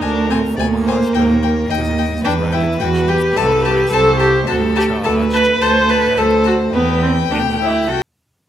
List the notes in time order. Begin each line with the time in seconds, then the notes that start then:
0.00 D2 D4 A#4 G#5
0.30 C4 G#5
0.56 D2 A#3 D5 G#5
0.84 C5 G#5
1.13 D#2 A#4 G5
1.43 G5
1.69 D#2 D#5 G5
1.98 G5
2.24 E2 D4 B4 G5
2.52 E4 G5
2.80 E2 F#4 G5
3.08 G4 G5
3.36 C2 A4 A5
3.65 G4 A5
3.92 C2 A4 C5 A5
4.20 G4 A5
4.47 D2 F#4 A4 A5
4.76 G4 A5
5.04 D2 A4 B4 A5
5.33 B4 A5
5.60 D2 A4 C5 A5
5.90 B4 A5
6.16 D2 A4 C5 A5
6.44 F#4 A5
6.72 E2 B3 B4 G5
7.03 C4
7.30 D2 D4 G4
7.60 E4
7.87 C2 F#4 A4 G5